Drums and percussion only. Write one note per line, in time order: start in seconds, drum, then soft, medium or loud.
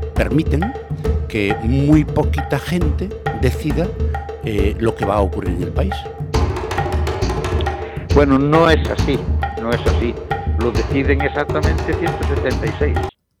0.02 cowbell soft
0.02 djembe slap soft
0.16 djembe slap medium
0.16 high conga soft
0.16 djembe bass medium
0.16 low conga medium
0.31 cowbell medium
0.31 djembe tone medium
0.31 high conga medium
0.46 bombo low medium
0.46 cowbell soft
0.61 bombo rim medium
0.61 djembe slap medium
0.75 bombo rim soft
0.75 cowbell soft
0.75 djembe slap soft
0.90 djembe tone medium
0.90 high conga medium
1.04 bombo low medium
1.04 cowbell medium
1.04 djembe slap medium
1.04 djembe bass medium
1.04 low conga medium
1.35 cowbell soft
1.49 bombo rim medium
1.49 cowbell soft
1.49 djembe slap soft
1.49 djembe tone soft
1.49 high conga medium
1.65 bombo low medium
1.78 cowbell soft
1.78 djembe slap soft
1.92 djembe slap medium
1.92 high conga soft
1.92 djembe bass medium
1.92 low conga medium
2.08 cowbell soft
2.08 djembe tone medium
2.08 high conga medium
2.23 bombo low loud
2.23 cowbell soft
2.37 bombo rim medium
2.37 djembe slap medium
2.52 bombo rim soft
2.52 cowbell soft
2.52 djembe slap soft
2.67 djembe tone soft
2.67 high conga soft
2.81 bombo low medium
2.81 cowbell medium
2.81 djembe slap medium
2.81 djembe bass medium
2.81 low conga medium
3.11 cowbell soft
3.26 bombo rim medium
3.26 cowbell soft
3.26 djembe slap medium
3.26 high conga medium
3.26 djembe tone medium
3.41 bombo low medium
3.55 cowbell soft
3.55 djembe slap soft
3.70 djembe slap medium
3.70 high conga soft
3.70 djembe bass medium
3.70 low conga medium
3.84 cowbell medium
3.84 high conga medium
3.84 djembe tone medium
4.00 bombo low medium
4.00 cowbell soft
4.14 bombo rim medium
4.14 djembe slap soft
4.29 bombo rim soft
4.29 cowbell soft
4.29 djembe slap soft
4.43 high conga soft
4.43 djembe tone soft
4.58 bombo low medium
4.58 cowbell medium
4.58 djembe slap medium
4.58 high conga soft
4.58 djembe bass medium
4.58 low conga medium
4.73 djembe slap soft
4.88 bombo rim soft
4.88 cowbell soft
4.88 djembe slap soft
5.02 bombo rim medium
5.02 cowbell soft
5.02 djembe slap soft
5.02 djembe tone soft
5.02 high conga medium
5.18 bombo low medium
5.33 cowbell soft
5.46 djembe slap medium
5.46 high conga soft
5.46 djembe bass medium
5.46 low conga medium
5.60 cowbell medium
5.60 djembe slap soft
5.60 djembe tone medium
5.60 high conga medium
5.76 bombo low medium
5.76 cowbell soft
5.76 high conga soft
5.89 bombo rim medium
5.89 djembe slap soft
6.05 bombo rim soft
6.05 cowbell soft
6.05 high conga soft
6.18 djembe tone soft
6.18 high conga medium
6.34 bombo low loud
6.34 cowbell medium
6.34 djembe slap medium
6.34 djembe bass medium
6.34 low conga medium
6.34 shekere medium
6.42 djembe tone medium
6.50 djembe tone medium
6.56 djembe slap medium
6.64 cowbell soft
6.71 djembe slap loud
6.78 bombo rim medium
6.78 cowbell soft
6.78 djembe slap medium
6.78 djembe tone medium
6.78 high conga medium
6.86 djembe tone medium
6.92 bombo low loud
6.92 djembe slap medium
7.07 cowbell soft
7.07 djembe slap loud
7.14 djembe tone medium
7.22 djembe slap medium
7.22 high conga soft
7.22 djembe tone medium
7.22 djembe bass medium
7.22 low conga medium
7.22 shekere medium
7.29 djembe slap medium
7.37 cowbell medium
7.37 djembe tone medium
7.37 high conga medium
7.44 djembe slap loud
7.52 bombo low medium
7.52 cowbell soft
7.52 djembe tone medium
7.59 djembe tone medium
7.66 bombo rim medium
7.66 djembe slap medium
7.66 djembe slap soft
7.82 bombo rim soft
7.82 cowbell soft
7.82 djembe slap soft
7.96 djembe tone medium
7.96 high conga medium
8.10 bombo low medium
8.10 cowbell medium
8.10 djembe slap medium
8.10 djembe bass medium
8.10 low conga medium
8.10 shekere medium
8.41 cowbell soft
8.55 bombo rim medium
8.55 cowbell soft
8.55 djembe slap medium
8.55 high conga medium
8.55 djembe tone medium
8.69 bombo low loud
8.84 cowbell medium
8.84 djembe slap soft
8.84 djembe slap medium
8.98 djembe slap medium
8.98 high conga soft
8.98 djembe bass medium
8.98 low conga medium
8.98 shekere medium
9.13 cowbell medium
9.13 djembe tone medium
9.13 high conga medium
9.28 bombo low loud
9.42 bombo rim medium
9.42 djembe slap medium
9.57 bombo rim soft
9.57 cowbell medium
9.57 djembe slap soft
9.72 djembe slap medium
9.72 djembe tone medium
9.72 high conga medium
9.86 cowbell medium
9.86 djembe slap medium
9.86 djembe bass medium
9.86 low conga medium
9.86 shekere medium
9.88 bombo low loud
9.88 djembe slap medium
10.02 djembe tone medium
10.17 cowbell soft
10.30 bombo rim medium
10.30 cowbell soft
10.30 djembe slap medium
10.30 djembe tone medium
10.30 high conga medium
10.47 bombo low loud
10.61 cowbell soft
10.61 djembe slap soft
10.61 djembe slap medium
10.75 djembe slap medium
10.75 high conga soft
10.75 low conga medium
10.75 djembe bass medium
10.75 shekere medium
10.77 djembe slap medium
10.89 cowbell medium
10.89 djembe tone medium
10.89 high conga medium
10.91 djembe tone medium
11.05 bombo low loud
11.05 cowbell soft
11.20 bombo rim medium
11.20 djembe slap medium
11.34 bombo rim soft
11.34 cowbell soft
11.34 djembe slap soft
11.49 high conga medium
11.49 djembe tone medium
11.49 djembe tone loud
11.63 bombo low medium
11.63 cowbell medium
11.63 djembe slap medium
11.63 high conga soft
11.63 low conga medium
11.63 djembe bass medium
11.63 shekere medium
11.77 bombo rim soft
11.77 djembe slap medium
11.77 high conga soft
11.77 shekere soft
11.92 bombo rim soft
11.92 cowbell soft
11.92 djembe slap soft
11.92 djembe tone loud
12.06 bombo rim medium
12.06 cowbell soft
12.06 djembe slap soft
12.06 djembe slap medium
12.06 high conga medium
12.06 djembe tone soft
12.22 bombo low loud
12.22 djembe slap medium
12.22 shekere soft
12.36 bombo rim soft
12.36 cowbell medium
12.36 djembe tone loud
12.51 bombo rim soft
12.51 djembe slap medium
12.51 low conga medium
12.51 djembe bass medium
12.51 shekere soft
12.64 djembe slap medium
12.64 high conga medium
12.64 djembe tone medium
12.64 shekere soft
12.81 bombo rim soft
12.81 bombo low loud
12.81 cowbell medium
12.94 bombo rim medium
12.94 djembe slap medium
12.94 djembe tone loud
12.94 low conga soft
13.03 djembe slap medium